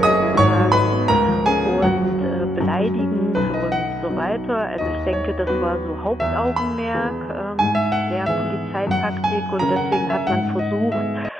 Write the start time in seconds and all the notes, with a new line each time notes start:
Already playing: F#1 F#2 G#3 E4 G#4 A#4 C#5 D#5 C#6 D#6
0.03 G#4 D#5 D#6
0.22 E4
0.34 G#1 G#2 C#6
0.39 C#5
0.57 F#3
0.72 D#4 B4 B5
0.92 B3
1.08 C#2 A#4 A#5
1.28 F3
1.46 C#4 G#4 G#5
1.65 B3
1.82 F#1 F#2 F#4 F#5
2.02 F#3
2.21 C#4
2.40 F#3
2.61 F#2
2.78 F#3
2.99 C#4
3.18 F#3
3.35 B1 B4
3.54 D#5
3.72 F#5
4.09 F#3 B3 D#4
4.78 D#2 D#5
5.13 C#5
5.47 F#3 B3 F#4 B4
6.20 E2 E5
6.56 B5
6.94 E3 B3 G#4
7.59 G#2 G#5
7.75 E5
7.92 F#5
8.26 E3 B3 G#4 E5
8.87 F#2
8.91 F#5
9.24 G#5
9.59 C#3 C#4 A#4 A#5
9.76 F#5
9.92 G#5
10.10 E5
10.27 G#2 F#5
10.59 D#5
10.92 G#3 B3 G#4 E5
11.25 D#5